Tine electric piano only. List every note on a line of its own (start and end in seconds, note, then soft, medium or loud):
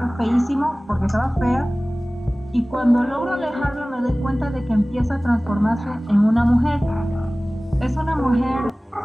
0.00 1.39 E3 soft
0.00 0.88 G3 medium
0.00 1.38 B3 soft
0.00 1.38 D4 medium
0.00 0.87 G4 medium
1.36 2.69 G3 soft
1.36 2.70 A3 soft
1.36 2.25 F4 medium
1.36 2.70 E5 medium
1.36 2.23 F5 medium
2.73 3.17 D4 medium
2.73 3.20 D5 loud
3.18 3.99 C4 medium
3.18 3.98 C5 medium
4.02 4.09 C5 medium
4.08 4.70 E3 medium
4.08 5.46 B3 medium
4.08 4.71 D4 medium
4.08 6.32 B4 medium
5.47 5.88 E3 soft
5.47 5.88 B3 soft
5.47 5.88 D4 medium
6.82 7.43 G3 medium
6.82 7.43 A3 soft
6.82 8.16 E4 medium
6.82 8.23 E5 medium
8.18 8.62 B3 medium
8.18 8.65 B4 medium
8.64 8.70 A3 medium
8.64 8.70 A4 medium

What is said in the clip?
feísimo, porque estaba fea, y cuando logro alejarlo me doy cuenta de que empieza a transformarse en una mujer. Es una mujer